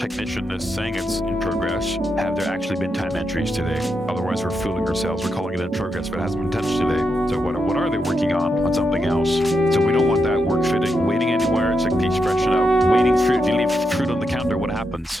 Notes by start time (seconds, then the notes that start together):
Already playing: F#3 B3
0.13 F#3 B3
0.59 F#2 E4
1.06 F#3 A3 C#4
1.53 F#3 A3 C#4
1.99 F#3 A3 C#4 D4
2.44 F#3 A3 C#4
2.90 F#3 A3 C#4
3.36 A2 B3
3.83 F#3 A3 C#4
4.30 F#3 A3 C#4
4.77 F#3 A3 C#4
5.24 F#3 A3 C#4
5.70 F#3 A3 C#4
6.16 G2 F#4
6.63 D3 B3 D4
7.08 D3 B3 D4
7.55 D3 B3 D4 E4
8.02 D3 B3 D4
8.10 E4
8.16 D4
8.52 D3 B3 D4
9.02 E2 G4
9.51 E3 B3 C#4
9.98 E3 B3 C#4
10.46 E3 B3 C#4 F#4
10.95 E3 B3 C#4 E4
11.44 E3 B3 C#4
11.91 F#2 F#4
12.41 F#3 B3 D4
12.90 F#3 B3 D4
13.39 F#3 B3 D4
13.91 E2 C#4
14.44 F#3 A#3 C#4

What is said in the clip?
Technician is saying it's in progress. Have there actually been time entries today? Otherwise, we're fooling ourselves. We're calling it in progress, but it hasn't been touched today. So what are, what are they working on on something else? So we don't want that work fitting, waiting anywhere. It's like the expression of waiting fruit. If you leave fruit on the counter, what happens?